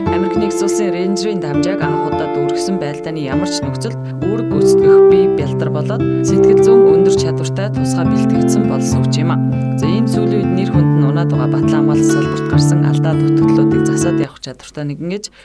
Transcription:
\new Staff \with { instrumentName = "Steel-string acoustic guitar" } { \time 6/8 \key c \major \tempo 4. = 67 << { a'8 f'2 d'8 | a'8 f'2 d'8 | r4 e'4 g'8 e'8 | r4 e'4 g'8 e'8 |
r4 c'4 f'8 c'8~ | c'4 c'4 f'8 c'8 | r4 e'4 e'16 fis'16 e'8 | r4 e'4 fis'8 e'8 | } \\ { f2. | f2. | c4. g4. | c4. g4. |
c4. a4. | c4. a4. | d4. a4. | d4. a4. | } >> }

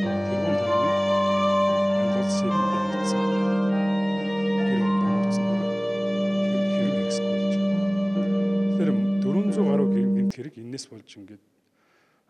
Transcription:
<<
  \new Staff \with { instrumentName = "Harp" } { \time 12/8 \key bes \major \tempo 4. = 46 << { <d'' g'' bes''>8 <f'' a''>16 <a'' c'''>16 <g'' bes''>16 <a'' c'''>16 <bes'' d'''>16 <a'' c'''>16 <g'' bes''>16 <f'' a''>16 <g'' bes''>16 <bes'' d'''>16 <a'' c'''>16 <f'' a''>16 <g'' bes''>16 <ees'' g''>16 <d'' f''>8 <ees'' g''>4 <f'' a''>16 <a'' c'''>16 | <g'' bes''>1. | } \\ { <g,, g, g d' bes'>8 <g d' g' a'>4. <g d' g' a'>4 ees,8 <g d' g' bes'>4. <g d' g' bes'>4 | bes,,8 <g d' f' bes'>4. <g d' f' bes'>4 f,8 <g d' f' bes'>4. <g d' f' bes'>4 | } >> }
  \new Staff \with { instrumentName = "Violin" } { \time 12/8 \key bes \major d''2. c''4. bes'4. | d''1~ d''4~ d''16 r8. | }
>>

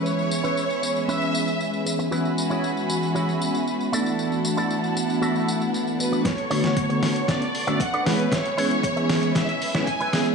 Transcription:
<<
  \new Staff \with { instrumentName = "Violin section" } { \time 4/4 \key b \dorian \tempo 4 = 116 cis''2 e''4. r8 | r1 | r2. r8 b'8 | cis''2 d''4 fis''8 b'8 |
cis''2 e''4 gis''8 gis'8 | }
  \new Staff \with { instrumentName = "Violin section" } { \time 4/4 \key b \dorian <cis' b' e''>1 | <fis' e'' gis'' b''>2.~ <fis' e'' gis'' b''>8 <d' e' fis'' a''>8~ | <d' e' fis'' a''>1 | <b a' cis'''>2.~ <b a' cis'''>8 <cis' b' e''>8~ |
<cis' b' e''>1 | }
  \new Staff \with { instrumentName = "Clean electric guitar" } { \time 4/4 \key b \dorian <cis' e' b'>8 r16 <cis' e' b'>16 r4 <cis' e' b'>8. r4 r16 | <e' fis' gis' b'>8 r16 <e' fis' gis' cis''>16 r4 <e' fis' gis' cis''>8. r8. <e' fis' a' d''>8~ | <e' fis' a' d''>8 r16 <e' fis' a' d''>16 r4 <e' fis' a' e''>8. r4 r16 | r8 <d' a' b' cis''>16 r2 <d' a' b' e''>16 r16 <d' a' b' d''>16 <e' b' cis''>8~ |
<e' b' cis''>16 r16 <e' b' cis''>16 r2 <e' b' cis''>16 r16 <e' b' cis''>8. | }
  \new Staff \with { instrumentName = "Analog polysynth" } { \time 4/4 \key b \dorian <e gis b cis' gis'>1 | <e gis b cis' fis'>2.~ <e gis b cis' fis'>8 <e a b d' fis'>8~ | <e a b d' fis'>1 | r8 <d a b fis' cis''>8. <d a b fis' cis''>8. <d a b cis' fis'>16 r8 <d a b cis' fis'>16 r8 <e gis b cis' gis'>8 |
r8 <e gis b cis' gis'>8. <e gis b cis' gis'>8. <e gis b cis' gis'>16 r8 <e gis b cis' gis'>16 r8 <e gis b cis' gis'>8 | }
  \new DrumStaff \with { instrumentName = "Drums" } \drummode { \time 4/4 tamb16 tamb16 tamb16 tamb16 tamb16 tamb16 tamb16 tamb16 tamb16 tamb16 tamb16 tamb16 tamb16 tamb16 tamb16 tamb16 | tamb16 tamb16 tamb16 tamb16 tamb16 tamb16 tamb16 tamb16 tamb16 tamb16 tamb16 tamb16 tamb16 tamb16 tamb16 tamb16 | tamb16 tamb16 tamb16 tamb16 tamb16 tamb16 tamb16 tamb16 tamb16 tamb16 tamb16 tamb16 tamb16 tamb16 tamb16 tamb16 | <hh bd sn>16 hh16 hho16 <hh sn>16 <hh bd>16 hh16 <hho sn>16 hh16 <hh bd sn>16 hh16 hho16 hh16 <hh bd>16 hh16 <hho sn>16 hh16 |
<hh bd sn>16 hh16 hho16 hh16 <hh bd>16 hh16 <hho sn>16 hh16 <hh bd sn>16 hh16 hho16 <hh sn>16 <hh bd>16 hh16 <hho sn>16 hh16 | }
>>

